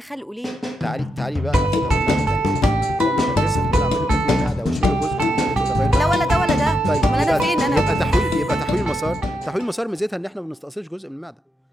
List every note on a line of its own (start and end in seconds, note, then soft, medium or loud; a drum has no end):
0.44 snare medium
0.63 snare medium
0.81 high tom medium
0.99 mid tom medium
1.18 mid tom medium
1.35 floor tom medium
1.54 1.71 G1 medium
1.54 1.89 B4 medium
1.54 kick medium
1.54 closed hi-hat medium
1.54 muted conga medium
1.54 low conga soft
1.54 maracas medium
1.72 1.92 E4 medium
1.72 closed hi-hat soft
1.82 low conga medium
1.90 1.99 E1 medium
1.90 2.25 A4 medium
1.90 kick medium
1.90 closed hi-hat soft
1.90 high conga medium
1.90 maracas medium
2.00 low conga soft
2.07 2.25 D2 medium
2.07 2.28 D4 medium
2.07 snare medium
2.07 closed hi-hat medium
2.07 muted conga medium
2.18 low conga medium
2.18 maracas medium
2.26 2.35 G1 medium
2.26 2.62 A4 medium
2.26 closed hi-hat soft
2.26 low conga soft
2.44 2.54 G2 medium
2.44 snare soft
2.44 closed hi-hat medium
2.44 high conga medium
2.54 low conga medium
2.54 maracas medium
2.62 2.81 A1 medium
2.62 2.82 D4 medium
2.62 2.98 G4 medium
2.62 kick medium
2.62 closed hi-hat medium
2.62 muted conga medium
2.62 low conga soft
2.81 closed hi-hat soft
2.81 low conga soft
2.81 maracas medium
2.89 low conga medium
3.00 3.19 E4 medium
3.00 3.35 B4 medium
3.00 closed hi-hat medium
3.18 snare medium
3.18 closed hi-hat medium
3.18 muted conga medium
3.18 maracas medium
3.28 low conga medium
3.36 3.54 G1 medium
3.36 3.56 D4 medium
3.36 3.72 A4 medium
3.36 closed hi-hat soft
3.36 maracas soft
3.47 maracas medium
3.55 3.73 E1 medium
3.55 closed hi-hat soft
3.55 high conga medium
3.55 low conga soft
3.64 low conga medium
3.73 3.91 E1 loud
3.73 4.08 B4 medium
3.73 kick medium
3.73 closed hi-hat medium
3.73 muted conga medium
3.73 low conga soft
3.73 maracas medium
3.91 4.10 E4 medium
3.91 closed hi-hat medium
4.00 low conga medium
4.09 4.19 D2 medium
4.09 4.45 A4 medium
4.09 kick medium
4.09 closed hi-hat soft
4.09 high conga medium
4.09 maracas medium
4.19 low conga soft
4.28 4.46 B1 medium
4.28 4.48 D4 medium
4.28 snare loud
4.28 closed hi-hat medium
4.28 muted conga medium
4.38 low conga medium
4.38 maracas medium
4.46 4.56 E1 medium
4.46 muted clean electric guitar stroke medium
4.46 closed hi-hat soft
4.46 low conga soft
4.57 low conga soft
4.65 4.74 E2 medium
4.65 snare soft
4.65 closed hi-hat soft
4.65 high conga medium
4.75 low conga medium
4.75 maracas medium
4.83 5.01 C2 medium
4.83 5.03 G3 medium
4.83 5.18 G4 medium
4.83 kick medium
4.83 closed hi-hat medium
4.83 muted conga medium
4.83 low conga soft
5.02 closed hi-hat medium
5.02 low conga soft
5.02 maracas medium
5.11 low conga medium
5.20 5.40 E4 medium
5.20 5.55 A4 medium
5.20 closed hi-hat soft
5.20 high conga medium
5.38 snare medium
5.38 closed hi-hat medium
5.38 muted conga medium
5.38 maracas loud
5.48 low conga medium
5.56 5.74 C2 medium
5.56 5.91 G4 medium
5.56 closed hi-hat medium
5.56 maracas soft
5.66 maracas medium
5.75 5.92 A1 medium
5.75 closed hi-hat soft
5.75 high conga medium
5.75 low conga soft
5.84 low conga medium
5.93 6.11 G1 medium
5.93 6.28 B4 medium
5.93 kick medium
5.93 closed hi-hat medium
5.93 muted conga medium
5.93 low conga soft
5.93 maracas loud
6.12 6.32 E4 medium
6.12 closed hi-hat medium
6.21 low conga medium
6.30 6.39 E1 medium
6.30 6.65 A4 medium
6.30 kick medium
6.30 closed hi-hat soft
6.30 high conga medium
6.30 maracas medium
6.49 6.66 D2 medium
6.49 6.67 D4 medium
6.49 snare medium
6.49 closed hi-hat medium
6.49 muted conga medium
6.58 low conga medium
6.58 maracas medium
6.66 6.76 G1 medium
6.66 7.02 A4 medium
6.66 closed hi-hat soft
6.66 low conga soft
6.84 6.94 G2 medium
6.84 snare soft
6.84 closed hi-hat soft
6.84 high conga medium
6.94 low conga medium
6.94 maracas medium
7.03 7.21 A1 medium
7.03 7.22 D4 medium
7.03 7.38 G4 medium
7.03 kick medium
7.03 closed hi-hat medium
7.03 muted conga medium
7.03 low conga soft
7.22 closed hi-hat soft
7.22 low conga soft
7.22 maracas medium
7.31 low conga medium
7.39 7.60 E4 medium
7.39 7.75 B4 medium
7.39 closed hi-hat soft
7.39 high conga medium
7.58 snare medium
7.58 closed hi-hat medium
7.58 muted conga medium
7.58 maracas medium
7.68 low conga medium
7.76 7.94 G1 medium
7.76 7.96 D4 medium
7.76 8.11 A4 medium
7.76 closed hi-hat soft
7.76 maracas soft
7.86 maracas medium
7.95 8.13 E1 medium
7.95 closed hi-hat soft
7.95 high conga medium
7.95 low conga soft
8.05 low conga medium
8.13 8.31 E1 medium
8.13 8.48 B4 medium
8.13 kick medium
8.13 snare soft
8.13 muted conga medium
8.13 low conga soft
8.13 maracas medium
8.24 low conga soft
8.32 8.51 E4 medium
8.32 maracas soft
8.41 low conga medium
8.49 8.59 D2 medium
8.49 8.85 A4 medium
8.49 snare soft
8.49 high conga medium
8.49 low conga soft
8.49 maracas medium
8.60 low conga soft
8.68 8.85 B1 medium
8.68 8.87 D4 medium
8.68 muted conga medium
8.68 low conga soft
8.77 low conga medium
8.77 maracas medium
8.86 8.95 E1 medium
8.86 9.21 A4 medium
8.86 snare medium
8.96 maracas soft
9.05 9.14 B1 medium
9.05 high conga medium
9.05 maracas soft
9.14 low conga medium
9.14 maracas medium
9.22 9.41 C2 medium
9.22 9.42 D4 medium
9.22 9.58 G4 medium
9.22 kick medium
9.22 snare medium
9.22 muted conga medium
9.41 snare medium
9.41 maracas medium
9.52 low conga medium
9.59 9.95 A4 medium
9.59 muted steel-string acoustic guitar stroke medium
9.59 snare medium
9.59 high conga soft
9.78 snare medium
9.78 high conga medium
9.78 maracas medium
9.96 10.14 C2 medium
9.96 10.16 D4 medium
9.96 10.31 G4 medium
9.96 snare medium
9.96 low conga medium
10.06 maracas medium
10.14 10.32 A1 medium
10.14 snare medium
10.14 low conga medium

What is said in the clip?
خلقه ليه؟ تعالي تعالي بقى ناخدها بالناحية الثانية هو مش aggressive إن أنا أعمل له تكميم معدة وأشيل له جزء من معدته إلى غير لا؟ ولا ده ولا ده. طيب أمال أنا فين؟ أنا يبقى؟ تحويل يبقى تحويل مسار. تحويل مسار ميزتها إن إحنا ما بنستأصلش جزء من المعدة.